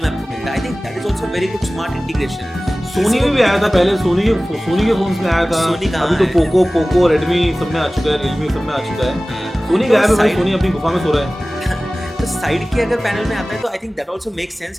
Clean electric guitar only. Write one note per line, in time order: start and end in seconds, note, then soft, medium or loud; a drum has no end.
0.03 0.21 C4 medium
0.03 0.17 E4 medium
0.03 0.16 G4 medium
0.17 muted clean electric guitar stroke soft
0.29 muted clean electric guitar stroke soft
0.42 0.54 C4 medium
0.42 0.55 E4 medium
0.42 0.56 G4 medium
0.55 0.73 C4 medium
0.55 0.70 E4 medium
0.55 0.70 G4 medium
0.71 muted clean electric guitar stroke medium
0.83 muted clean electric guitar stroke soft
0.96 1.09 C4 medium
0.96 1.09 E4 medium
0.96 1.09 G4 medium
1.23 1.34 C4 medium
1.23 1.34 E4 medium
1.23 1.34 G4 medium
1.35 muted clean electric guitar stroke soft
1.49 muted clean electric guitar stroke soft
1.61 muted clean electric guitar stroke soft
1.75 1.86 C4 medium
1.75 1.87 E4 medium
1.75 1.87 G4 soft
1.88 2.06 C4 medium
1.88 2.01 E4 medium
1.88 1.99 G4 medium
2.01 muted clean electric guitar stroke medium
2.13 2.32 G3 medium
2.13 2.27 D4 medium
2.13 2.27 F#4 medium
2.28 muted clean electric guitar stroke soft
2.40 muted clean electric guitar stroke soft
2.53 2.65 G3 medium
2.53 2.65 D4 soft
2.53 2.66 F#4 medium
2.66 2.84 G3 medium
2.66 2.79 D4 medium
2.66 2.79 F#4 loud
2.80 muted clean electric guitar stroke soft
2.93 muted clean electric guitar stroke soft
3.07 3.18 G3 medium
3.07 3.19 D4 medium
3.07 3.19 F#4 medium
3.19 muted clean electric guitar stroke soft
3.34 3.45 G3 medium
3.34 3.46 D4 medium
3.34 3.46 F#4 medium
3.46 3.61 G3 medium
3.46 3.60 D4 medium
3.46 3.60 F#4 medium
3.61 muted clean electric guitar stroke soft
3.73 muted clean electric guitar stroke soft
3.87 3.98 G3 medium
3.87 3.99 D4 medium
3.87 3.99 F#4 medium
3.99 4.17 G3 medium
3.99 4.12 D4 medium
3.99 4.12 F#4 loud
4.13 muted clean electric guitar stroke medium
4.26 4.44 C4 medium
4.26 4.41 E4 medium
4.26 4.40 G4 medium
4.42 muted clean electric guitar stroke soft
4.52 muted clean electric guitar stroke soft
4.66 4.76 C4 soft
4.66 4.77 E4 medium
4.66 4.77 G4 medium
4.77 4.96 C4 medium
4.77 4.92 E4 medium
4.77 4.91 G4 medium
4.92 muted clean electric guitar stroke medium
5.05 muted clean electric guitar stroke soft
5.19 5.29 C4 medium
5.19 5.30 E4 medium
5.19 5.30 G4 medium
5.44 5.56 C4 medium
5.44 5.56 E4 medium
5.44 5.57 G4 medium
5.57 muted clean electric guitar stroke soft
5.72 muted clean electric guitar stroke soft
5.84 muted clean electric guitar stroke soft
5.99 6.09 C4 soft
5.99 6.10 E4 medium
5.99 6.10 G4 medium
6.11 6.29 C4 medium
6.11 6.24 E4 medium
6.11 6.24 G4 medium
6.25 muted clean electric guitar stroke soft
6.36 6.55 G3 medium
6.36 6.51 D4 medium
6.36 6.50 F#4 loud
6.51 muted clean electric guitar stroke medium
6.64 muted clean electric guitar stroke soft
6.77 6.88 G3 medium
6.77 6.88 D4 medium
6.77 6.88 F#4 medium
6.89 7.07 G3 medium
6.89 7.03 D4 medium
6.89 7.03 F#4 medium
7.04 muted clean electric guitar stroke soft
7.17 muted clean electric guitar stroke soft
7.31 7.42 G3 medium
7.31 7.43 D4 medium
7.31 7.43 F#4 medium
7.57 7.69 G3 medium
7.57 7.69 D4 medium
7.57 7.69 F#4 medium
7.70 muted clean electric guitar stroke soft
7.84 muted clean electric guitar stroke soft
7.96 muted clean electric guitar stroke soft
8.09 8.21 G3 medium
8.09 8.21 D4 medium
8.09 8.22 F#4 medium
8.22 8.40 G3 medium
8.22 8.36 D4 medium
8.22 8.34 F#4 medium
8.35 muted clean electric guitar stroke soft
8.47 8.65 C4 medium
8.47 8.62 E4 loud
8.47 8.61 G4 medium
8.75 muted clean electric guitar stroke soft
8.88 9.00 C4 medium
8.88 9.00 E4 medium
8.88 9.01 G4 medium
9.01 9.19 C4 medium
9.01 9.14 E4 medium
9.01 9.13 G4 medium
9.15 muted clean electric guitar stroke medium
9.27 muted clean electric guitar stroke soft
9.42 9.53 C4 soft
9.42 9.53 E4 medium
9.42 9.54 G4 medium
9.54 muted clean electric guitar stroke soft
9.68 9.80 C4 medium
9.68 9.80 E4 medium
9.68 9.81 G4 medium
9.81 muted clean electric guitar stroke medium
9.96 muted clean electric guitar stroke soft
10.08 muted clean electric guitar stroke soft
10.21 10.32 C4 medium
10.21 10.33 E4 medium
10.21 10.33 G4 medium
10.33 10.54 C4 medium
10.33 10.46 E4 medium
10.33 10.45 G4 medium
10.47 muted clean electric guitar stroke medium
10.59 10.77 G3 medium
10.59 10.73 D4 medium
10.59 10.73 F#4 medium
10.74 muted clean electric guitar stroke soft
10.86 muted clean electric guitar stroke soft
11.00 11.12 G3 soft
11.00 11.12 D4 medium
11.00 11.13 F#4 medium
11.13 11.31 G3 medium
11.13 11.26 D4 medium
11.13 11.25 F#4 medium
11.27 muted clean electric guitar stroke medium
11.39 muted clean electric guitar stroke soft
11.53 11.64 G3 medium
11.53 11.65 D4 medium
11.53 11.65 F#4 medium
11.65 muted clean electric guitar stroke soft
11.81 11.92 G3 medium
11.81 11.92 D4 medium
11.81 11.93 F#4 medium
11.93 muted clean electric guitar stroke soft
12.07 muted clean electric guitar stroke soft
12.20 muted clean electric guitar stroke soft
12.34 12.44 G3 medium
12.34 12.45 D4 medium
12.34 12.45 F#4 medium
12.45 12.63 G3 medium
12.45 12.59 D4 medium
12.45 12.59 F#4 medium
12.60 muted clean electric guitar stroke soft
12.72 12.89 C4 medium
12.72 12.85 E4 medium
12.72 12.85 G4 loud
12.86 muted clean electric guitar stroke soft
12.99 muted clean electric guitar stroke soft
13.12 13.23 C4 soft
13.12 13.24 E4 medium
13.12 13.24 G4 medium
13.25 13.42 C4 medium
13.25 13.38 E4 medium
13.25 13.38 G4 medium
13.39 muted clean electric guitar stroke medium
13.52 muted clean electric guitar stroke soft